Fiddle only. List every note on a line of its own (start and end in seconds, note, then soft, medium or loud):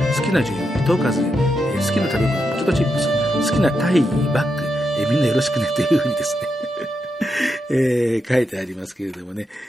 0.00 0.21 C5 loud
0.20 0.41 A#4 medium
0.40 1.17 A4 medium
1.37 1.59 A#4 loud
1.57 1.79 C5 medium
1.77 2.01 D5 medium
2.00 2.17 F5 medium
2.16 2.53 E5 loud
2.54 2.64 E5 medium
2.64 2.74 E5 medium
2.72 3.92 D5 medium
4.12 7.64 D5 medium